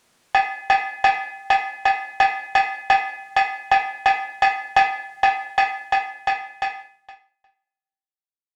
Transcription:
0.35 low agogo
0.70 low agogo
1.04 low agogo
1.50 low agogo
1.85 low agogo
2.20 low agogo
2.55 low agogo
2.90 low agogo
3.36 low agogo
3.71 low agogo
4.06 low agogo
4.42 low agogo
4.76 low agogo
5.23 low agogo
5.58 low agogo
5.92 low agogo
6.27 low agogo
6.62 low agogo
7.09 low agogo
7.44 low agogo

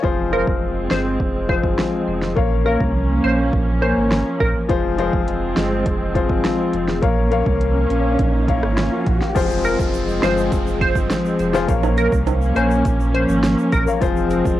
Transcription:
0.03 F1 F3 G#3 C4 F4 G#4 C5, kick
0.32 F3 F4 G#4 A#4 C5
0.47 F1, kick
0.91 G1 C5, snare
1.20 F1, kick
1.48 F3 F4 G#4 C5, kick
1.63 G1, kick
1.78 snare
2.07 F1
2.22 snare
2.36 A#1 A#3 C#4 A#4 C#5 F5, kick
2.65 A#3 A#4 C#5 F5
2.80 C2, kick
3.24 A#1 C5
3.53 A#1, kick
3.81 A#3 A#4 C5 C#5 G#5
3.97 G#1
4.11 snare
4.40 A#1 A#4, kick
4.69 F1 F3 G#3 C4 F4 G#4 C5, kick, closed hi-hat, riser
4.98 F3 F4 G#4 C5, closed hi-hat
5.13 F1, kick
5.28 closed hi-hat
5.57 G1, snare, closed hi-hat
5.86 F1, kick, closed hi-hat
6.14 F3 F4 G#4 C5, kick, closed hi-hat
6.29 G1, kick
6.44 snare, closed hi-hat
6.73 F1, closed hi-hat
6.88 snare
7.02 A#1 F3 A#3 C#4 A#4 C#5 F5, kick, closed hi-hat
7.31 A#3 A#4 C#5 F5, closed hi-hat
7.46 C2, kick
7.61 closed hi-hat
7.90 A#1, closed hi-hat
8.19 A#1, kick, closed hi-hat
8.47 A#3 A#4 C#5 F5, kick, closed hi-hat
8.63 G#1, cross-stick
8.77 snare, closed hi-hat
9.06 A#1, kick, closed hi-hat
9.21 snare
9.35 F1 F3 G#3 C4 F4 G#4 C5, kick, closed hi-hat, downlifter, shaker
9.50 shaker
9.64 A#4, closed hi-hat, shaker
9.79 F1, kick, shaker
9.94 closed hi-hat, shaker
10.09 shaker
10.22 G1 F3 F4 G#4 C5, snare, closed hi-hat, shaker
10.37 shaker
10.52 F1, kick, closed hi-hat, shaker
10.67 shaker
10.81 C5, kick, closed hi-hat
10.95 G1, kick, shaker
11.10 snare, closed hi-hat, shaker
11.25 shaker
11.39 F1, closed hi-hat, shaker
11.53 F3 F4 G#4 C5, snare, shaker
11.68 A#1 F3 A#3 C#4 A#4 C#5 F5, kick, closed hi-hat, shaker
11.83 high timbale, shaker
11.97 A#4, closed hi-hat, shaker
12.12 C2, kick, shaker
12.27 closed hi-hat, high timbale, shaker
12.41 shaker
12.55 A#1 A#3 A#4 C5 C#5 G#5, closed hi-hat, shaker
12.70 shaker
12.85 A#1, kick, closed hi-hat, shaker
13.00 shaker
13.14 C5, closed hi-hat
13.29 G#1, shaker
13.43 snare, closed hi-hat, shaker
13.58 shaker
13.72 A#1 A#4, kick, closed hi-hat, shaker
13.86 A#3 A#4 C#5 F5, shaker
14.01 F1 F3 G#3 C4 F4 G#4 C5, kick, closed hi-hat, shaker
14.16 shaker
14.30 closed hi-hat, shaker
14.45 F1, kick, shaker

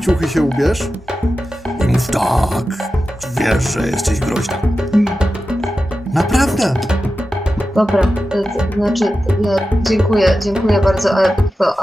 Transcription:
0.08 bombo low, cowbell, high conga, djembe bass, low conga
0.23 djembe slap, high conga
0.37 cowbell, djembe tone, high conga
0.52 bombo rim
0.65 bombo low, cowbell, djembe slap, djembe bass
0.80 bombo rim, cowbell, djembe slap, djembe tone, high conga
0.94 djembe slap, high conga, low conga
1.08 bombo rim, cowbell, djembe slap
1.23 bombo rim, bombo low, high conga, djembe bass
1.38 cowbell, djembe slap
1.52 cowbell
1.65 bombo rim, djembe tone, high conga
1.80 bombo low, cowbell, high conga, djembe bass, low conga
1.94 djembe slap, high conga
2.09 cowbell, djembe tone, high conga
2.23 bombo rim
2.37 bombo low, cowbell, djembe slap, djembe bass
2.51 bombo rim, cowbell, djembe slap, djembe tone, high conga
2.66 djembe slap, high conga, low conga
2.80 bombo rim, cowbell
2.94 bombo rim, bombo low, djembe tone, djembe bass
3.08 cowbell, djembe slap
3.23 cowbell, high conga
3.37 bombo rim, djembe slap, djembe tone, high conga
3.51 bombo low, cowbell, djembe slap, high conga, djembe bass, low conga
3.65 djembe slap, high conga
3.79 cowbell, djembe tone, high conga
3.93 bombo rim, djembe tone
4.07 bombo low, cowbell, djembe bass
4.21 bombo rim, cowbell, djembe slap, djembe tone, high conga
4.36 djembe slap, high conga, low conga
4.49 bombo rim, cowbell, djembe slap
4.63 bombo rim, bombo low, djembe tone, high conga, djembe bass
4.78 cowbell, djembe slap, djembe tone
4.93 cowbell, high conga
5.06 bombo rim, djembe slap, djembe tone
5.20 bombo rim, bombo low, cowbell, djembe slap, high conga, djembe bass, low conga
5.35 djembe slap, high conga
5.48 cowbell, djembe tone, high conga
5.63 bombo rim, djembe slap, djembe tone
5.77 bombo low, cowbell, djembe slap, djembe bass
5.91 cowbell, djembe slap, djembe tone, high conga
6.06 bombo rim, low conga
6.20 bombo rim, cowbell, djembe tone
6.33 bombo rim, bombo low, djembe slap, djembe tone, high conga, djembe bass
6.47 cowbell, djembe slap, djembe tone
6.62 bombo rim, cowbell
6.75 bombo rim, djembe tone, high conga
6.89 bombo low, cowbell, djembe slap, high conga, djembe bass, low conga
7.03 djembe slap, djembe tone, high conga
7.18 cowbell, djembe tone, high conga
7.32 bombo rim, djembe tone
7.46 bombo low, cowbell, djembe slap, djembe bass
7.60 bombo rim, cowbell, djembe slap, djembe tone
7.74 djembe slap, high conga, low conga
7.89 bombo rim, cowbell, djembe tone
8.01 bombo rim, bombo low, djembe slap, djembe tone, high conga, djembe bass
8.16 cowbell, djembe slap, djembe tone
8.31 cowbell, high conga
8.43 bombo rim, djembe tone, high conga
8.58 bombo low, cowbell, high conga, djembe bass, low conga
8.72 djembe slap, high conga
8.85 cowbell, djembe tone, high conga
9.02 bombo rim
9.14 bombo low, djembe slap, djembe bass
9.29 bombo rim, cowbell, djembe slap, djembe tone, high conga, djembe bass
9.43 djembe slap, djembe tone, high conga, low conga
9.57 bombo rim, djembe slap
9.72 bombo rim, bombo low, djembe tone, high conga, djembe bass
9.85 cowbell, djembe slap
9.99 cowbell, high conga, djembe bass
10.13 bombo rim, djembe tone, high conga
10.26 bombo low, cowbell, djembe slap, high conga, low conga, djembe bass
10.41 djembe slap, high conga
10.55 cowbell, djembe slap, high conga, djembe tone
10.69 bombo rim, djembe bass
10.82 bombo low, cowbell, djembe slap, djembe tone, djembe bass
10.97 bombo rim, cowbell, djembe slap, high conga, djembe tone
11.11 djembe slap, high conga, low conga
11.25 bombo rim, cowbell, djembe slap
11.38 bombo rim, bombo low, djembe tone, high conga, djembe bass

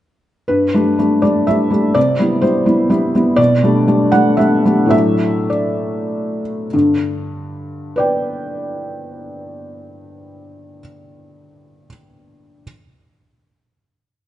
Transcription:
0.48 G2 B4
0.74 G3 A3 D4
0.99 G3 A3 D4
1.22 G3 A3 D4 D5
1.47 G3 A3 D4 E5
1.70 G3 A3 D4
1.95 C3 D5
2.20 G3 B3 E4
2.41 G3 B3 E4 C5
2.66 G3 B3 E4
2.90 G3 B3 E4
3.15 G3 B3 E4
3.36 B2 D5
3.63 G3 A3 D4
3.87 G3 A3 D4
4.12 G3 A3 D4 F#5
4.37 G3 A3 D4 E5
4.65 G3 A3 D4
4.86 A2 F#3 A3 D4
4.90 E5
5.50 D5
6.73 G2 D3
7.96 B4 D5 G5

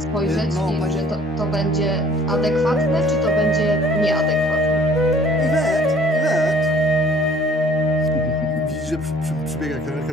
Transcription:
Already playing: D#2 D#3
2.31 B4
2.77 D#5
2.86 C#5
3.27 D#5
3.81 D#5
3.90 E5
3.96 D#5
4.95 B4
5.13 C#5
5.25 E5
5.39 D#5
5.49 E5
5.61 E5
5.72 D#5
5.85 C#5
5.97 E5
6.12 D#5
8.38 D#2 D#3

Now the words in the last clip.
spojrzeć, e, no, i, pani- czy to, to będzie adekwatne, czy to będzie nieadekwatne? Iwet! Iwet! Widzisz, że przy, przy, przybiega kelnerka